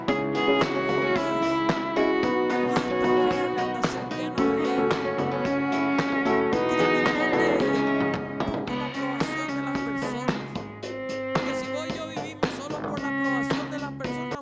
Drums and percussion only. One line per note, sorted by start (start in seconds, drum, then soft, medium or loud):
0.08 kick loud
0.08 closed hi-hat medium
0.35 closed hi-hat medium
0.62 kick loud
0.62 snare loud
0.62 clap loud
0.62 clap medium
0.62 closed hi-hat medium
0.89 closed hi-hat medium
0.89 floor tom medium
1.16 kick loud
1.16 closed hi-hat medium
1.43 closed hi-hat medium
1.69 kick loud
1.69 snare loud
1.69 clap loud
1.69 clap medium
1.69 closed hi-hat loud
1.96 closed hi-hat medium
2.23 kick loud
2.23 closed hi-hat medium
2.50 closed hi-hat medium
2.77 kick loud
2.77 snare loud
2.77 clap medium
2.77 closed hi-hat medium
3.04 closed hi-hat medium
3.04 floor tom medium
3.31 kick loud
3.31 closed hi-hat loud
3.57 closed hi-hat medium
3.84 kick loud
3.84 snare loud
3.84 clap loud
3.84 clap medium
3.84 closed hi-hat loud
3.97 floor tom medium
4.11 closed hi-hat medium
4.38 kick loud
4.38 closed hi-hat loud
4.64 closed hi-hat medium
4.91 kick loud
4.91 snare loud
4.91 clap medium
4.91 clap loud
4.91 closed hi-hat medium
5.19 closed hi-hat medium
5.19 floor tom medium
5.45 kick loud
5.45 closed hi-hat medium
5.72 closed hi-hat medium
5.99 kick loud
5.99 snare loud
5.99 clap loud
5.99 clap medium
5.99 closed hi-hat loud
6.12 floor tom medium
6.26 closed hi-hat medium
6.53 kick loud
6.53 closed hi-hat loud
6.79 closed hi-hat medium
7.06 kick loud
7.06 snare loud
7.06 clap loud
7.06 clap medium
7.06 closed hi-hat loud
7.33 closed hi-hat medium
7.33 floor tom medium
7.60 kick loud
7.60 snare medium
7.74 snare medium
8.01 high tom medium
8.14 kick loud
8.14 clap medium
8.14 mid tom loud
8.40 floor tom loud
8.54 floor tom medium
8.67 kick loud
8.67 crash medium
8.94 closed hi-hat medium
9.21 kick loud
9.21 snare medium
9.21 clap medium
9.21 closed hi-hat medium
9.48 closed hi-hat medium
9.75 kick medium
9.75 closed hi-hat medium
10.02 closed hi-hat medium
10.02 floor tom medium
10.29 kick loud
10.29 snare loud
10.29 clap loud
10.29 closed hi-hat loud
10.55 kick medium
10.55 closed hi-hat medium
10.55 floor tom medium
10.83 closed hi-hat medium
11.09 closed hi-hat medium
11.36 kick loud
11.36 snare loud
11.36 clap medium
11.36 closed hi-hat medium
11.63 closed hi-hat medium
11.90 kick loud
11.90 closed hi-hat medium
12.16 closed hi-hat medium
12.16 floor tom medium
12.43 kick loud
12.43 snare loud
12.43 clap loud
12.43 closed hi-hat loud
12.70 closed hi-hat medium
12.70 floor tom medium
12.84 floor tom medium
12.97 kick loud
12.97 closed hi-hat medium
13.24 closed hi-hat medium
13.51 kick medium
13.51 snare loud
13.51 clap medium
13.51 closed hi-hat medium
13.78 closed hi-hat medium
14.04 kick loud
14.04 closed hi-hat medium
14.31 closed hi-hat medium
14.31 floor tom medium